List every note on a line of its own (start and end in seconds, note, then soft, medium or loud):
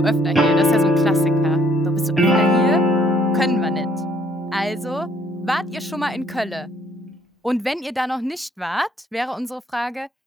0.00 0.34 D3 medium
0.00 0.36 F3 medium
0.00 0.36 D4 medium
0.00 0.37 E4 medium
0.00 0.39 A4 medium
0.36 2.18 D3 medium
0.36 2.18 F3 medium
0.36 2.24 D4 medium
0.36 2.24 E4 medium
0.36 2.26 A4 medium
2.18 7.07 F3 soft
2.23 7.12 G3 soft
2.27 7.16 C4 soft
2.27 7.20 F4 soft
2.35 7.24 A4 medium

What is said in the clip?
öfter hier. Das ist ja so ein Klassiker. So, bist du öfter hier? Können wir nicht. Also, wart ihr schon mal in Kölle? Und wenn ihr da noch nicht wart, wäre unsere Frage,